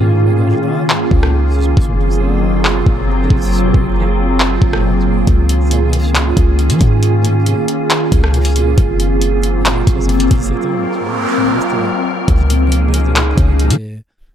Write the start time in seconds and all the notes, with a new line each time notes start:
Already playing: G#2 D#3 A#3 C#4 F4 G#4
0.90 clap
1.11 C#2, kick
1.23 cross-stick
1.77 F#1 F#3 C4 F4, kick
2.65 clap
2.86 F#1, kick
3.30 F#1, kick
3.74 F#1, kick
4.40 clap
4.62 F#1, kick
4.73 cross-stick
5.27 C#2 D#3 C#4 G#4, kick, closed hi-hat
5.49 closed hi-hat
5.71 closed hi-hat
5.93 closed hi-hat
6.15 clap, closed hi-hat
6.37 C#2, kick, closed hi-hat
6.59 closed hi-hat
6.70 F3, closed hi-hat
6.81 G#2, kick, closed hi-hat
7.03 closed hi-hat
7.25 closed hi-hat
7.46 closed hi-hat
7.68 closed hi-hat
7.90 clap, closed hi-hat
8.12 C#2, kick, closed hi-hat
8.24 cross-stick
8.34 closed hi-hat
8.45 closed hi-hat
8.56 closed hi-hat
8.78 F#1 F#3 A#3 C4, kick, closed hi-hat
9.00 closed hi-hat
9.21 closed hi-hat
9.43 closed hi-hat
9.65 clap, closed hi-hat
9.87 F#1, kick, closed hi-hat
10.09 closed hi-hat
10.20 closed hi-hat
10.31 F#1, kick, closed hi-hat
10.53 A#4, noise sweep
12.28 C#2 F3 A#3 C#4 D#4 G#4, kick, closed hi-hat
12.50 closed hi-hat
12.72 closed hi-hat
12.94 closed hi-hat
13.16 clap, closed hi-hat
13.38 C#2, kick, closed hi-hat
13.59 closed hi-hat
13.70 F3, closed hi-hat